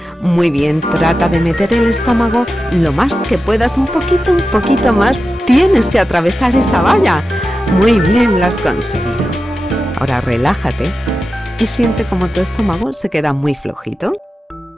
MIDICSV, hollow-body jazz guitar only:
0, 0, Header, 1, 2, 480
1, 0, Start_track
1, 0, Tempo, 379747
1, 738, Time_signature, 4, 2, 24, 8
1, 16218, End_track
2, 0, Start_track
2, 0, Title_t, "Hollow-body jazz guitar"
2, 0, Program_c, 0, 26
2, 8435, Note_on_c, 0, 51, 48
2, 8443, Note_on_c, 0, 57, 53
2, 8451, Note_on_c, 0, 60, 51
2, 8705, Note_off_c, 0, 51, 0
2, 8708, Note_off_c, 0, 57, 0
2, 8712, Note_off_c, 0, 60, 0
2, 9693, Note_on_c, 0, 51, 54
2, 9702, Note_on_c, 0, 57, 52
2, 9706, Note_on_c, 0, 60, 59
2, 10311, Note_off_c, 0, 51, 0
2, 10315, Note_off_c, 0, 57, 0
2, 10317, Note_off_c, 0, 60, 0
2, 10647, Note_on_c, 0, 53, 41
2, 10662, Note_on_c, 0, 56, 45
2, 10664, Note_on_c, 0, 62, 54
2, 10805, Note_off_c, 0, 53, 0
2, 10813, Note_off_c, 0, 56, 0
2, 10814, Note_off_c, 0, 62, 0
2, 11615, Note_on_c, 0, 53, 51
2, 11624, Note_on_c, 0, 56, 48
2, 11632, Note_on_c, 0, 62, 55
2, 11769, Note_off_c, 0, 53, 0
2, 11773, Note_off_c, 0, 56, 0
2, 11777, Note_off_c, 0, 62, 0
2, 12270, Note_on_c, 0, 51, 56
2, 12276, Note_on_c, 0, 57, 50
2, 12282, Note_on_c, 0, 60, 59
2, 12539, Note_off_c, 0, 51, 0
2, 12542, Note_off_c, 0, 57, 0
2, 12545, Note_off_c, 0, 60, 0
2, 13993, Note_on_c, 0, 51, 54
2, 14006, Note_on_c, 0, 57, 61
2, 14013, Note_on_c, 0, 60, 64
2, 14155, Note_off_c, 0, 51, 0
2, 14162, Note_off_c, 0, 57, 0
2, 14166, Note_off_c, 0, 60, 0
2, 14957, Note_on_c, 0, 51, 54
2, 14966, Note_on_c, 0, 57, 56
2, 14973, Note_on_c, 0, 60, 62
2, 15117, Note_off_c, 0, 51, 0
2, 15121, Note_off_c, 0, 57, 0
2, 15124, Note_off_c, 0, 60, 0
2, 16218, End_track
0, 0, End_of_file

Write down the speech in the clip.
Muy bien, trata de meter el estómago lo más que puedas, un poquito, un poquito más. Tienes que atravesar esa valla. Muy bien, lo has conseguido. Ahora relájate y siente como tu estómago se queda muy flojito.